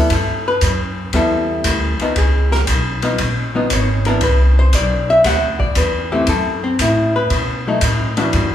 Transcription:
Already playing: hollow-body jazz guitar A4
0.10 upright bass G2, hollow-body jazz guitar A4, kick, ride
0.48 hollow-body jazz guitar B4
0.61 upright bass F#2, kick, hi-hat pedal, ride
1.13 upright bass E2, hollow-body jazz guitar G3 B3 E4 A4, kick, ride
1.64 upright bass D2, kick, hi-hat pedal, ride
1.99 hollow-body jazz guitar F3 B3 D#4, muted upright bass stroke, ride
2.16 upright bass C#2, hollow-body jazz guitar G#4, kick, ride
2.52 hollow-body jazz guitar A#4, snare
2.67 upright bass B1, kick, hi-hat pedal, ride
3.02 hollow-body jazz guitar F3 B3 D#4, ride
3.18 upright bass A#1, kick, ride
3.55 hollow-body jazz guitar F3 B3 D#4
3.70 upright bass G#1, hollow-body jazz guitar C#5, kick, hi-hat pedal, ride
4.05 hollow-body jazz guitar E3 B3 D4 A#4, ride
4.21 upright bass C2, hollow-body jazz guitar B4, kick, ride
4.59 hollow-body jazz guitar C5
4.73 upright bass B1, hollow-body jazz guitar D5, kick, hi-hat pedal, ride
5.10 hollow-body jazz guitar E5
5.24 upright bass D2, hollow-body jazz guitar F#5, kick, snare, ride
5.60 hollow-body jazz guitar D5, kick
5.75 upright bass E2, hollow-body jazz guitar B4, kick, hi-hat pedal, ride
6.12 hollow-body jazz guitar E3 A3 C4 G4
6.27 upright bass F#2, hollow-body jazz guitar A4, kick, ride
6.64 hollow-body jazz guitar C4
6.79 upright bass A2, hollow-body jazz guitar E4, kick, hi-hat pedal, ride
7.16 hollow-body jazz guitar B4
7.30 upright bass B2, kick, ride
7.67 hollow-body jazz guitar F#3 A3 D#4
7.81 upright bass A2, kick, hi-hat pedal, ride
8.17 hollow-body jazz guitar E3 G3 D4 F#4, ride
8.33 upright bass G2, kick, ride

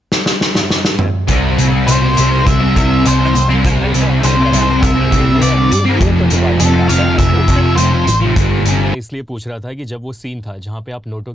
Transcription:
0.12 snare
0.26 snare
0.41 snare
0.55 snare
0.70 snare
0.85 snare
0.99 mid tom
1.27 picked electric bass C2, distorted electric guitar C3 G3 C4, kick, closed hi-hat
1.57 picked electric bass C2, distorted electric guitar C3 G3 C4, closed hi-hat
1.87 picked electric bass C2, distorted electric guitar C3 G3 C4, lead electric guitar C5, closed hi-hat
2.01 distorted electric guitar G3 C4
2.16 picked electric bass C2, distorted electric guitar C3 G3 C4, closed hi-hat
2.31 distorted electric guitar G3 C4
2.46 picked electric bass C2, lead electric guitar E5, kick, closed hi-hat
2.60 distorted electric guitar G3 C4
2.74 picked electric bass C2, distorted electric guitar C3 G3 C4, lead electric guitar E5, kick, closed hi-hat
3.05 picked electric bass C2, distorted electric guitar C3 G3 C4, lead electric guitar C5, closed hi-hat
3.19 distorted electric guitar G3 C4
3.34 picked electric bass C2, muted distorted electric guitar stroke, closed hi-hat
3.49 distorted electric guitar G3 C4
3.63 picked electric bass C2, distorted electric guitar C3 G3 C4, kick, closed hi-hat
3.92 picked electric bass C2, distorted electric guitar C3 G3 C4, closed hi-hat
4.23 picked electric bass C2, distorted electric guitar C3 G3 C4, lead electric guitar C5, closed hi-hat
4.37 distorted electric guitar G3 C4
4.53 picked electric bass C2, distorted electric guitar C3 G3 C4, closed hi-hat
4.67 distorted electric guitar G3 C4
4.82 picked electric bass C2, lead electric guitar E5, kick, closed hi-hat
4.95 distorted electric guitar C4
5.00 distorted electric guitar G3
5.10 picked electric bass C2, distorted electric guitar C3 G3 C4, kick, closed hi-hat
5.39 picked electric bass C2, distorted electric guitar C3 G3 C4, lead electric guitar D5, closed hi-hat
5.55 distorted electric guitar G3 C4
5.71 picked electric bass G2, muted distorted electric guitar stroke, closed hi-hat
5.85 distorted electric guitar G3 C4
6.00 picked electric bass F1, distorted electric guitar F2 C3 F3, kick, closed hi-hat
6.29 picked electric bass F1, distorted electric guitar F2 C3 F3, closed hi-hat
6.59 picked electric bass F1, distorted electric guitar F2 C3 F3, lead electric guitar A4, closed hi-hat
6.73 distorted electric guitar C3 F3
6.89 picked electric bass F1, distorted electric guitar F2 C3 F3, lead electric guitar F5, closed hi-hat
7.04 distorted electric guitar C3 F3
7.18 picked electric bass F1, lead electric guitar E5, kick, closed hi-hat
7.33 distorted electric guitar C3 F3
7.47 picked electric bass F1, distorted electric guitar F2 C3 F3, kick, closed hi-hat
7.76 picked electric bass F1, distorted electric guitar F2 C3 F3, lead electric guitar C5, closed hi-hat
7.91 distorted electric guitar C3 F3
8.06 picked electric bass A1, muted distorted electric guitar stroke, closed hi-hat
8.20 distorted electric guitar C3 F3
8.35 picked electric bass G1, distorted electric guitar G2 D3 G3, kick, closed hi-hat
8.64 picked electric bass G1, distorted electric guitar G2 D3 G3, closed hi-hat

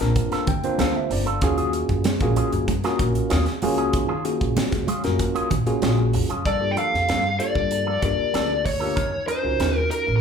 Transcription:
0.00 upright bass A#1, tine electric piano A#3 C4 D4 F4 A#4, muted clean electric guitar stroke, snare, closed hi-hat
0.16 muted clean electric guitar stroke, kick, closed hi-hat, muted conga
0.32 clean electric guitar A#3 C4 F4 A4, muted upright bass stroke, snare, closed hi-hat
0.47 upright bass D2, tine electric piano G5, muted clean electric guitar stroke, kick, closed hi-hat, low conga
0.64 tine electric piano A#3 C4 D4 F4 C5, closed hi-hat
0.78 upright bass D2, clean electric guitar A#3 C4 F4 A4, tine electric piano F5, snare, closed hi-hat, muted conga, high conga
0.95 tine electric piano E5, muted clean electric guitar stroke
1.10 upright bass G1, tine electric piano D5, muted clean electric guitar stroke, open hi-hat
1.26 clean electric guitar C4 F4 A4, closed hi-hat
1.41 upright bass D#2, clean electric guitar F#3 C#4 F4 G#4, tine electric piano A#3 C#4 F4 F#4 G#4, kick, closed hi-hat, muted conga
1.58 clean electric guitar F#3 C#4 F4 G#4, closed hi-hat
1.73 muted clean electric guitar stroke, closed hi-hat, muted conga
1.89 upright bass F#2, muted clean electric guitar stroke, kick, closed hi-hat
2.04 snare, closed hi-hat, high conga
2.20 upright bass A#1, tine electric piano A#3 C#4 F4 F#4 G#4, muted clean electric guitar stroke, kick, closed hi-hat
2.36 clean electric guitar F#3 C#4 F4 G#4, muted upright bass stroke, closed hi-hat
2.52 upright bass F#2, muted clean electric guitar stroke, closed hi-hat
2.68 muted clean electric guitar stroke, kick, closed hi-hat, muted conga, high conga
2.84 clean electric guitar F#3 C#4 F4 G#4, tine electric piano A#3 C#4 F4 F#4 A#4, snare, closed hi-hat
2.99 upright bass A#1, muted clean electric guitar stroke, kick, closed hi-hat
3.15 closed hi-hat
3.30 upright bass D#2, clean electric guitar F#3 C#4 F4 G#4, snare, closed hi-hat, muted conga
3.46 muted clean electric guitar stroke, snare, closed hi-hat
3.62 upright bass C#2, tine electric piano A#3 C#4 F4 F#4 G#4, muted clean electric guitar stroke, open hi-hat, high conga
3.77 clean electric guitar C#4 F4 G#4, closed hi-hat
3.93 upright bass D#3, kick, closed hi-hat
4.08 clean electric guitar F#3 C#4 F4 G#4
4.25 tine electric piano A#3 C#4 F4 F#4 G#4, muted clean electric guitar stroke, closed hi-hat, muted conga
4.40 upright bass A#1, muted clean electric guitar stroke, kick, closed hi-hat
4.57 muted upright bass stroke, snare, closed hi-hat, high conga, low conga
4.72 upright bass C#2, muted clean electric guitar stroke, kick, snare, closed hi-hat
4.87 clean electric guitar F#3 C#4 F4 G#4, closed hi-hat, high conga
5.04 upright bass F#2, tine electric piano A#3 C#4 F4 F#4 A#4, muted clean electric guitar stroke, snare, closed hi-hat
5.19 muted clean electric guitar stroke, kick, closed hi-hat, muted conga
5.35 clean electric guitar F#3 C#4 F4 G#4, muted upright bass stroke, closed hi-hat
5.50 upright bass A#1, muted clean electric guitar stroke, kick, closed hi-hat, low conga
5.67 tine electric piano A#3 C#4 F4 F#4 G#4, closed hi-hat
5.82 upright bass A#1, clean electric guitar F#3 C#4 F4 G#4, snare, closed hi-hat, muted conga, high conga
5.99 muted clean electric guitar stroke
6.13 upright bass F2, muted clean electric guitar stroke, open hi-hat
6.29 upright bass F#2, clean electric guitar C#4 F4 G#4, closed hi-hat
6.45 upright bass G2, clean electric guitar F3 A#3 D4 A4, lead electric guitar D5, kick, closed hi-hat
6.61 tine electric piano A#3 D4 F4 G4 A4, muted clean electric guitar stroke
6.71 lead electric guitar G5
6.76 clean electric guitar F3 A#3 D4 A4, lead electric guitar F5, closed hi-hat
6.92 upright bass F2, muted clean electric guitar stroke, snare
7.08 upright bass G2, clean electric guitar F3 A#3 D4 A4, snare, closed hi-hat
7.24 muted clean electric guitar stroke
7.39 tine electric piano A#3 D4 F4 G4 A4, lead electric guitar D5, closed hi-hat
7.55 upright bass G2, muted clean electric guitar stroke, kick
7.71 muted clean electric guitar stroke, closed hi-hat
7.86 clean electric guitar F3 A#3 D4 A4
8.02 upright bass G2, tine electric piano A#3 D4 F4 G4 A#4, lead electric guitar D5, kick, closed hi-hat
8.19 muted upright bass stroke
8.33 upright bass D2, clean electric guitar F3 A#3 D4 A4, snare, closed hi-hat
8.49 muted clean electric guitar stroke
8.64 lead electric guitar C#5, muted clean electric guitar stroke, kick, open hi-hat
8.80 tine electric piano A#3 D4 F4 G4 A#4, clean electric guitar A#3 D4 A4
8.95 upright bass D#2, clean electric guitar F#3 C#4 D#4 A#4, kick, closed hi-hat
9.12 muted clean electric guitar stroke
9.27 clean electric guitar F#3 C#4 D#4 A#4, lead electric guitar C5, closed hi-hat
9.43 upright bass C#2, tine electric piano C#4 D#4 F4 F#4 A#4, muted clean electric guitar stroke
9.59 upright bass D#2, clean electric guitar F#3 C#4 D#4 A#4, snare, closed hi-hat
9.75 lead electric guitar A#4, muted clean electric guitar stroke
9.91 lead electric guitar A#4, closed hi-hat
10.06 upright bass A1, muted clean electric guitar stroke
10.16 lead electric guitar A#4

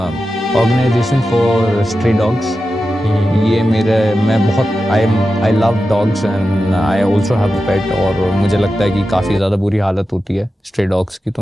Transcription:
0.01 double bass section G2, cello section A#3, violin section G4
0.51 viola section D4 A#4, violin section D5
0.97 double bass section G2, cello section C4, violin section F4
1.43 cello section A#3, viola section D4 A#4, violin section D5
1.88 double bass section F#2, cello section A3, viola section C4 A4, violin section F#4 D5
2.34 cello section C4, viola section C4 A4, violin section D5
2.79 double bass section F#2, cello section D4
3.25 viola section C4 A4, violin section A4 D5
3.70 double bass section G2, cello section A#3, violin section G4
4.16 viola section A#3 A#4, cello section C4, violin section D5
4.61 double bass section G2, cello section D4
5.07 viola section A#3 A#4, violin section F4 D5
5.53 double bass section G2, cello section A#3, violin section D#4
5.98 viola section A#3 A#4, cello section C4, violin section D5
6.43 double bass section G2, cello section A#3, violin section D4
6.89 viola section A#3 A#4, violin section D5
7.37 double bass section A#1, viola section A#3 A#4, cello section D4, violin section G4 D5
7.82 cello section A#3, viola section A#3 A#4, violin section D5
8.26 double bass section A#1, violin section F4
8.71 viola section A#3 A#4, violin section D5
9.14 double bass section A1, viola section F3 C5, cello section C4, violin section A4 D#5

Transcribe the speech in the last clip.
organisation for stray dogs ये मेरे मैं बहुत I am I love dogs and I also have a pet और मुझे लगता है कि काफ़ी ज़्यादा बुरी हालत होती है स्ट्रे डॉग्स की तो